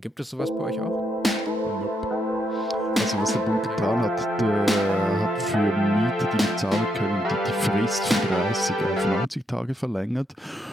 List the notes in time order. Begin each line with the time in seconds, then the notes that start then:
0.39 A3 E4 B4 C5 G5
1.25 snare
1.46 A3 E4 B4 C5 A5
2.11 A3 E4 B4 C5 G5
2.96 snare
3.18 A3 E4 B4 C5 A5
3.29 snare
3.82 F3 F4 A4 E5 G5
4.68 snare
4.89 F3 F4 A4 E5 A5
5.53 F3 F4 A4 E5 G5
6.39 snare
6.71 F3 F4 A4 E5 C6, snare
7.25 G3 G4 A4 B4 F5
8.11 snare
8.32 G3 G4 A4 B4 G5
8.96 G3 G4 A4 B4 F5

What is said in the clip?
Gibt es sowas bei euch auch? Nope. Also was der Bund okay. getan hat, der hat für Mieter, die nicht zahlen können, die, die Frist von 30 auf 90 Tage verlängert.